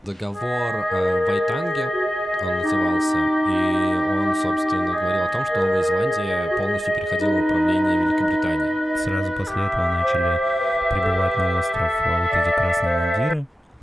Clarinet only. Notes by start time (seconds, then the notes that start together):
0.91 A#4
1.49 G#4
1.93 F#4
2.07 G#4
2.63 D#4
5.50 A#4
6.07 G#4
6.51 F#4
6.65 G#4
7.21 D#4
10.04 C5
10.60 B4
11.04 A4
11.16 B4
12.29 D5
12.86 C5
13.30 B4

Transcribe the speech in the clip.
Договор э, Вайтанге, он назывался, и он, собственно, говорил о том, что Новая Зеландия полностью переходила в управление Великобритании. Сразу после этого начали прибывать на остров а, вот эти красные мундиры,